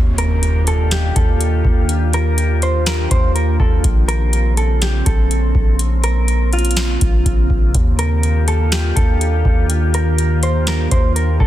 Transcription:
Already playing: D#2 D#3 A#3 D4 F4 G4, impact
0.18 A#4, closed hi-hat
0.43 closed hi-hat
0.67 A4, closed hi-hat
0.91 G4, snare, closed hi-hat
1.16 D#2 A4, kick, closed hi-hat
1.41 closed hi-hat
1.65 D#2, kick
1.89 closed hi-hat
2.13 A#4, closed hi-hat
2.38 closed hi-hat
2.62 C5, closed hi-hat
2.86 A#4, snare, closed hi-hat
3.11 D#2 C5, kick, closed hi-hat
3.35 A#4, closed hi-hat
3.60 D#2 A4, kick
3.84 A#1 C#3 C4, kick, closed hi-hat
4.08 A#4, closed hi-hat
4.33 closed hi-hat
4.57 A4, closed hi-hat
4.82 G4, snare, closed hi-hat
5.06 A#1 A4, kick, closed hi-hat
5.31 closed hi-hat
5.55 A#1, kick
5.79 A#3, closed hi-hat
6.04 A#4, closed hi-hat
6.28 closed hi-hat
6.53 F4, closed hi-hat
6.59 closed hi-hat
6.65 closed hi-hat
6.71 closed hi-hat
6.76 snare, closed hi-hat
7.01 A#1, kick, closed hi-hat
7.26 A#1, kick, closed hi-hat
7.50 A#1, kick
7.74 D#2 D#3 A#3 D4 F4 G4, kick, closed hi-hat
7.99 A#4, closed hi-hat
8.23 closed hi-hat
8.48 A4, closed hi-hat
8.72 G4, snare, closed hi-hat
8.96 D#2 A4, kick, closed hi-hat
9.21 closed hi-hat
9.45 D#2, kick
9.70 closed hi-hat
9.94 A#4, closed hi-hat
10.18 closed hi-hat
10.43 C5, closed hi-hat
10.67 A#4, snare, closed hi-hat
10.91 D#2 C5, kick, closed hi-hat
11.16 A#4, closed hi-hat
11.40 D#2 A4, kick

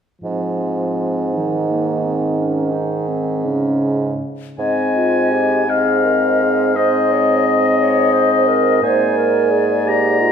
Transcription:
0.22 G#2 F3 C4
1.33 D#3 D#4
1.69 A#3
2.05 C4
2.39 C#4
2.72 D#4
3.08 C4
3.45 C#3 C#4
4.59 G#2 C4 D#5 G#5
4.96 F4
5.32 G4
5.68 C4 G#4 D#5 F5
6.04 A#4
6.41 G#4
6.75 C4 C5 D#5
7.12 C#5
7.46 D#5
7.81 C#5
8.14 C5
8.48 A#4
8.82 G#2 A#3 C5 D5 G#5
9.17 A#4
9.51 G#4
9.86 G4 A#5
10.21 F4

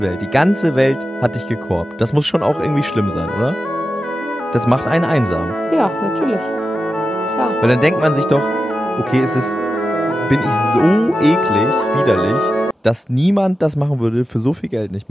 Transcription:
0.08 E2 G#3 E4 B4 E5
2.32 E4 E5
2.52 E2 E3 E4 G#4 G#5
2.72 G#3
2.90 B3
3.10 D4
3.28 B3 B4 B5
3.46 G#3
3.65 E3 C#5 C#6
3.84 G#3
4.02 B3 B4 B5
4.22 D4
4.39 B3 G#4 G#5
4.58 G#3
4.76 A2 C#3 F#4 F#5
4.94 E3
5.13 A3
5.32 C#4
5.50 A3 E4 E5
5.67 E3
5.86 C#3 A4 A5
6.03 E3
6.21 A3 F#4 F#5
6.40 C#4
6.57 A3 E4 E5
6.75 E3 F#4 F#5
6.91 D#3 A4 A5
7.11 F#3
7.28 A3
7.46 B3
7.63 A3 C#5 C#6
7.81 F#3
7.99 D#3 D#4 D#5 D#6
8.17 F#3
8.34 A3 B4 B5
8.52 B3
8.69 A3 G#4 G#5
8.86 F#3
9.04 G#2 B2 E4 F#4 F#5
9.22 E3
9.40 G#3
9.58 B3
9.75 G#3 E4 E5
9.93 E3
10.10 B2 B4 B5
10.27 E3
10.44 G#3 G#4 G#5
10.62 B3
10.77 G#3 F#4 F#5
10.96 E3
11.11 A2 E3 F#4 A4 A5
11.30 F#3
11.48 A3
11.64 C4
11.80 A3 C#5 C#6
11.98 F#3
12.15 D#3 D#5 D#6
12.32 F#3
12.49 A3 C#5 C#6
12.67 B3

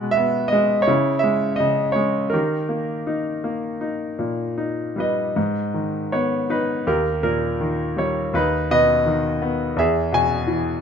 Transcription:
Already playing: B2 G#3 B4 D#5
0.11 E5
0.17 B3
0.48 D#5
0.52 G#3
0.82 C#5
0.87 C#3 E4
1.19 E5
1.23 G#3
1.56 C#3 D#5
1.92 G#3 C#5
2.30 D#3 G4 A#4
2.69 A#3
3.07 D#4
3.44 A#3
3.81 D#4
4.19 A#2
4.58 D#4
4.96 G3 B4
5.00 D#5
5.36 G#2
5.74 D#3
6.12 B3 C#5
6.50 D#4 B4
6.87 D#2 G4 A#4
7.23 A#2 A#4
7.61 D#3
7.97 G3 C#5
8.34 D#2 D#4 B4
8.71 B2 B4 D#5
9.06 D#3
9.42 B3
9.76 E2 G#4 E5
10.12 B2 G#5
10.47 E3

